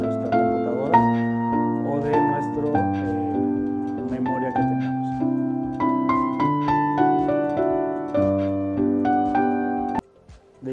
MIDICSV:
0, 0, Header, 1, 2, 480
1, 0, Start_track
1, 0, Tempo, 595238
1, 744, Time_signature, 3, 2, 24, 8
1, 1710, Tempo, 613497
1, 4590, Tempo, 595238
1, 7968, End_track
2, 0, Start_track
2, 0, Title_t, "Felt piano"
2, 0, Program_c, 0, 0
2, 0, Control_c, 0, 64, 127
2, 0, Note_on_c, 0, 45, 65
2, 0, Note_on_c, 0, 57, 45
2, 0, Note_on_c, 0, 60, 40
2, 0, Note_on_c, 0, 65, 51
2, 0, Note_on_c, 0, 77, 77
2, 28, Note_on_c, 0, 76, 76
2, 175, Note_off_c, 0, 60, 0
2, 177, Note_off_c, 0, 57, 0
2, 180, Note_off_c, 0, 65, 0
2, 259, Note_on_c, 0, 57, 49
2, 260, Note_off_c, 0, 77, 0
2, 260, Note_on_c, 0, 77, 89
2, 262, Note_on_c, 0, 60, 45
2, 267, Note_on_c, 0, 65, 51
2, 273, Note_off_c, 0, 76, 0
2, 644, Note_off_c, 0, 57, 0
2, 645, Note_off_c, 0, 60, 0
2, 648, Note_off_c, 0, 65, 0
2, 708, Note_off_c, 0, 77, 0
2, 713, Note_off_c, 0, 45, 0
2, 744, Note_on_c, 0, 46, 77
2, 754, Control_c, 0, 64, 0
2, 755, Note_on_c, 0, 82, 94
2, 895, Control_c, 0, 64, 127
2, 1228, Note_on_c, 0, 58, 49
2, 1229, Note_on_c, 0, 62, 50
2, 1234, Note_on_c, 0, 65, 59
2, 1616, Note_off_c, 0, 58, 0
2, 1616, Note_off_c, 0, 62, 0
2, 1619, Note_off_c, 0, 65, 0
2, 1684, Note_off_c, 0, 82, 0
2, 1716, Note_on_c, 0, 58, 47
2, 1716, Note_on_c, 0, 62, 45
2, 1716, Note_on_c, 0, 65, 57
2, 1720, Note_on_c, 0, 81, 92
2, 2095, Note_off_c, 0, 58, 0
2, 2095, Note_off_c, 0, 62, 0
2, 2095, Note_off_c, 0, 65, 0
2, 2156, Note_off_c, 0, 46, 0
2, 2160, Note_off_c, 0, 81, 0
2, 2192, Note_on_c, 0, 43, 64
2, 2196, Control_c, 0, 64, 0
2, 2201, Note_on_c, 0, 79, 75
2, 2332, Control_c, 0, 64, 127
2, 2660, Note_on_c, 0, 59, 43
2, 2669, Note_on_c, 0, 67, 47
2, 2670, Note_on_c, 0, 62, 37
2, 2879, Note_off_c, 0, 79, 0
2, 3045, Note_off_c, 0, 59, 0
2, 3050, Note_off_c, 0, 67, 0
2, 3051, Note_off_c, 0, 62, 0
2, 3160, Note_on_c, 0, 59, 39
2, 3164, Note_on_c, 0, 62, 36
2, 3164, Note_on_c, 0, 67, 44
2, 3381, Note_on_c, 0, 81, 66
2, 3538, Note_off_c, 0, 59, 0
2, 3540, Note_off_c, 0, 62, 0
2, 3540, Note_off_c, 0, 67, 0
2, 3595, Note_off_c, 0, 43, 0
2, 3616, Note_on_c, 0, 79, 71
2, 3630, Note_off_c, 0, 81, 0
2, 3632, Note_on_c, 0, 48, 58
2, 3635, Control_c, 0, 64, 0
2, 3790, Control_c, 0, 64, 127
2, 4117, Note_on_c, 0, 60, 43
2, 4122, Note_on_c, 0, 62, 38
2, 4123, Note_on_c, 0, 64, 48
2, 4499, Note_off_c, 0, 60, 0
2, 4502, Note_off_c, 0, 62, 0
2, 4502, Note_off_c, 0, 64, 0
2, 4590, Note_on_c, 0, 83, 82
2, 4601, Note_on_c, 0, 60, 44
2, 4602, Note_on_c, 0, 64, 50
2, 4606, Note_on_c, 0, 62, 42
2, 4616, Note_off_c, 0, 79, 0
2, 4815, Note_off_c, 0, 83, 0
2, 4824, Note_on_c, 0, 84, 85
2, 4983, Note_off_c, 0, 60, 0
2, 4984, Note_off_c, 0, 64, 0
2, 4986, Note_off_c, 0, 62, 0
2, 5045, Note_off_c, 0, 48, 0
2, 5052, Note_off_c, 0, 84, 0
2, 5070, Note_on_c, 0, 83, 88
2, 5079, Note_on_c, 0, 50, 64
2, 5085, Control_c, 0, 64, 0
2, 5226, Control_c, 0, 64, 127
2, 5298, Note_on_c, 0, 81, 92
2, 5318, Note_off_c, 0, 83, 0
2, 5537, Note_on_c, 0, 78, 90
2, 5545, Note_on_c, 0, 62, 47
2, 5546, Note_on_c, 0, 64, 44
2, 5550, Note_off_c, 0, 81, 0
2, 5550, Note_on_c, 0, 66, 54
2, 5763, Note_off_c, 0, 78, 0
2, 5785, Note_on_c, 0, 74, 84
2, 5925, Note_off_c, 0, 62, 0
2, 5926, Note_off_c, 0, 64, 0
2, 5928, Note_off_c, 0, 66, 0
2, 6014, Note_on_c, 0, 62, 53
2, 6015, Note_on_c, 0, 76, 78
2, 6019, Note_on_c, 0, 64, 46
2, 6024, Note_on_c, 0, 66, 56
2, 6029, Note_off_c, 0, 74, 0
2, 6398, Note_off_c, 0, 62, 0
2, 6401, Note_off_c, 0, 64, 0
2, 6404, Note_off_c, 0, 66, 0
2, 6463, Note_off_c, 0, 76, 0
2, 6469, Note_off_c, 0, 50, 0
2, 6479, Note_on_c, 0, 74, 85
2, 6499, Note_on_c, 0, 43, 74
2, 6509, Control_c, 0, 64, 0
2, 6656, Control_c, 0, 64, 127
2, 6981, Note_on_c, 0, 59, 49
2, 6983, Note_on_c, 0, 62, 48
2, 6988, Note_on_c, 0, 67, 59
2, 7208, Note_on_c, 0, 78, 84
2, 7233, Note_off_c, 0, 74, 0
2, 7369, Note_off_c, 0, 59, 0
2, 7370, Note_off_c, 0, 62, 0
2, 7373, Note_off_c, 0, 67, 0
2, 7449, Note_on_c, 0, 79, 82
2, 7463, Note_on_c, 0, 59, 51
2, 7466, Note_off_c, 0, 78, 0
2, 7466, Note_on_c, 0, 67, 55
2, 7469, Note_on_c, 0, 62, 49
2, 7853, Note_off_c, 0, 59, 0
2, 7855, Note_off_c, 0, 67, 0
2, 7857, Note_off_c, 0, 62, 0
2, 7920, Note_off_c, 0, 43, 0
2, 7934, Note_on_c, 0, 81, 67
2, 7959, Note_off_c, 0, 79, 0
2, 7961, Control_c, 0, 64, 0
2, 7968, Note_off_c, 0, 81, 0
2, 7968, End_track
0, 0, End_of_file